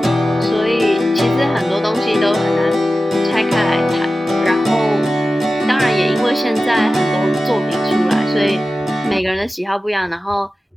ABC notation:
X:1
M:6/8
L:1/16
Q:3/8=52
K:Em
V:1 name="Steel-string acoustic guitar"
[E,,B,,E,G,B,G]2 [E,G,B,G]2 [E,G,B,G] [E,G,B,G] [E,,B,,E,G,B,G]2 [E,G,B,G]2 [E,G,B,G] [E,G,B,G] | [E,,B,,E,G,B,G]2 [E,G,B,G]2 [E,G,B,G] [E,G,B,G] [E,,B,,E,G,B,G]2 [E,G,B,G]2 [E,G,B,G] [E,G,B,G] | [D,A,DF]2 [D,A,DF]2 [D,A,DF] [A,DF] [D,A,DF]2 [D,A,DF]2 [D,A,DF] [A,DF] | [D,A,DF]2 [D,A,DF]2 [D,A,DF] [A,DF] [D,A,DF]2 [D,A,DF]2 [D,A,DF] [A,DF] |]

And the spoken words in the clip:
嗯，所以其实很多东西都很难拆开来谈的。然后，当然也因为现在很多作品出来，所以每个人的喜好不一样，然后